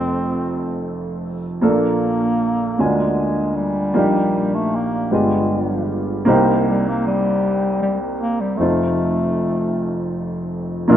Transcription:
0.00 1.59 F1 soft
0.00 1.59 F2 soft
0.00 1.58 A3 soft
0.00 0.86 C4 medium
0.00 1.58 C4 medium
0.00 1.59 F4 soft
0.00 1.59 A4 medium
1.61 2.75 A#1 soft
1.61 2.75 A#2 medium
1.61 2.77 A#3 medium
1.61 2.82 A#3 medium
1.61 2.78 D4 soft
1.61 2.78 F4 soft
1.61 2.79 A4 medium
2.78 3.91 D2 medium
2.78 3.91 D3 soft
2.78 3.58 G#3 medium
2.78 3.92 A#3 soft
2.78 2.86 C#4 soft
2.78 3.96 F4 soft
2.78 3.96 G#5 medium
2.85 3.93 D4 soft
3.56 4.57 G3 medium
3.94 5.07 A#1 medium
3.94 5.07 A#2 medium
3.94 5.11 A#3 medium
3.94 5.11 D4 medium
3.94 5.11 D#4 soft
3.94 5.11 G4 medium
4.55 4.77 A3 medium
4.75 5.13 A#3 medium
5.11 6.24 G1 soft
5.11 6.23 G2 soft
5.11 6.27 G#3 soft
5.11 5.95 G#3 medium
5.11 6.27 B3 soft
5.11 6.28 F4 soft
5.11 6.27 G4 soft
6.25 8.55 C2 medium
6.25 8.55 C3 medium
6.25 8.54 A#3 medium
6.25 8.55 C4 medium
6.25 8.55 D#4 medium
6.25 8.56 G4 medium
6.69 6.85 G3 medium
6.88 7.05 A#3 medium
7.07 7.79 G3 medium
7.83 7.99 G3 medium
8.21 8.42 A#3 medium
8.40 8.59 G3 medium
8.57 10.87 F1 medium
8.57 10.87 F2 soft
8.57 10.86 A3 soft
8.57 10.13 A3 medium
8.57 10.86 C4 soft
8.57 10.87 D#4 soft
8.62 10.88 F4 medium
10.88 10.96 A#1 medium
10.88 10.96 A#2 medium
10.88 10.96 A#3 medium
10.88 10.96 D4 medium
10.88 10.96 F4 medium
10.92 10.96 A#3 medium
10.92 10.96 A#4 medium

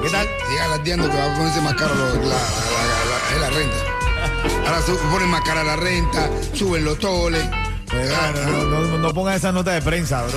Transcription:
0.03 0.59 G2 medium
0.03 0.38 C#5 medium
0.41 0.61 B4 medium
0.61 1.17 E2 medium
0.61 0.72 B4 medium
0.98 1.17 A3 medium
0.98 1.17 B3 medium
0.98 1.17 D4 medium
0.98 1.17 F4 medium
0.98 1.75 G4 medium
0.98 1.17 G4 medium
1.18 1.74 D2 medium
1.75 2.32 C2 medium
1.75 2.10 F4 medium
2.13 2.31 A3 medium
2.13 2.32 B3 medium
2.13 2.32 D4 medium
2.13 2.32 F4 medium
2.13 2.32 G4 medium
2.34 2.90 B1 medium
2.72 3.28 D5 medium
2.92 3.48 A1 medium
3.29 3.34 D5 loud
3.49 4.06 G1 medium
3.49 3.87 C#5 medium
3.88 4.07 B4 medium
4.07 4.63 F1 medium
4.07 4.44 A#4 medium
4.44 4.62 A3 medium
4.44 4.62 B3 medium
4.44 4.62 D4 medium
4.44 4.62 F4 medium
4.44 4.63 G4 medium
4.44 6.14 B4 medium
4.65 5.21 G1 medium
5.23 5.79 A1 medium
5.81 6.36 B1 medium
6.17 6.35 A3 medium
6.17 6.35 B3 medium
6.17 6.35 D4 medium
6.17 6.36 F4 medium
6.17 6.36 G4 medium
6.38 6.94 C2 medium
6.95 7.51 D2 medium
7.34 7.39 F#4 medium
7.53 8.09 G2 medium
7.53 7.63 A4 medium
7.91 7.96 A#4 medium
8.11 8.67 F#2 medium
8.11 8.22 C5 loud
8.48 9.02 A3 medium
8.48 9.02 C4 medium
8.48 9.02 D4 medium
8.48 9.02 E4 medium
8.48 9.02 F#4 medium
8.48 9.06 D5 loud
8.69 9.11 A2 medium
9.06 9.11 A#3 medium
9.06 9.11 C4 medium
9.06 9.11 D4 medium
9.06 9.11 E4 medium
9.06 9.11 A#4 medium
9.06 9.11 D5 medium

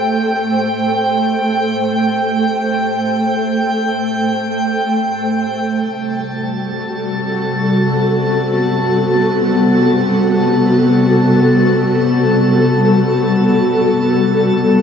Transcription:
0.00 5.59 A3 medium
0.00 5.57 A4 medium
0.00 5.59 C5 medium
0.00 5.59 G5 medium
0.00 5.61 G5 medium
0.00 5.61 G6 medium
5.58 14.82 C3 medium
5.58 14.82 G3 medium
5.58 14.82 A5 medium
5.58 14.82 A6 medium
5.81 14.82 F#4 medium
5.85 14.82 A4 medium
7.53 14.82 B3 medium

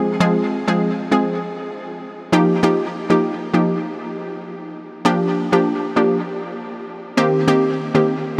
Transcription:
0.00 0.18 F3 medium
0.00 0.18 G#3 medium
0.00 0.18 C4 medium
0.00 0.19 G#4 medium
0.20 0.63 F3 medium
0.20 0.63 G#3 medium
0.20 0.64 C4 medium
0.20 0.64 G#4 loud
0.68 0.89 F3 medium
0.68 0.89 G#3 medium
0.68 0.90 C4 medium
0.68 0.90 G#4 medium
1.11 1.35 F3 medium
1.11 1.35 G#3 medium
1.11 1.35 C4 medium
1.11 1.35 G#4 medium
2.32 2.61 F3 loud
2.32 2.61 A#3 medium
2.32 2.61 D#4 medium
2.32 2.61 G4 loud
2.63 3.06 F3 loud
2.63 3.06 A#3 medium
2.63 3.06 D#4 medium
2.63 3.06 G4 loud
3.10 3.32 F3 medium
3.10 3.32 A#3 medium
3.10 3.32 D#4 medium
3.10 3.32 G4 medium
3.54 3.77 F3 medium
3.54 3.77 A#3 medium
3.54 3.77 D#4 medium
3.54 3.78 G4 medium
5.05 5.48 F3 loud
5.05 5.48 A#3 medium
5.05 5.48 D4 medium
5.05 5.49 G4 loud
5.52 5.74 F3 medium
5.52 5.74 A#3 medium
5.52 5.74 D4 medium
5.52 5.75 G4 medium
5.96 6.20 F3 medium
5.96 6.20 A#3 medium
5.96 6.20 D4 medium
5.96 6.20 G4 medium
7.17 7.45 D#3 loud
7.17 7.46 A#3 medium
7.17 7.46 C4 medium
7.17 7.46 G4 loud
7.47 7.91 D#3 medium
7.47 7.91 A#3 medium
7.47 7.91 C4 medium
7.47 7.91 G4 loud
7.95 8.17 D#3 medium
7.95 8.17 A#3 medium
7.95 8.17 C4 medium
7.95 8.17 G4 medium

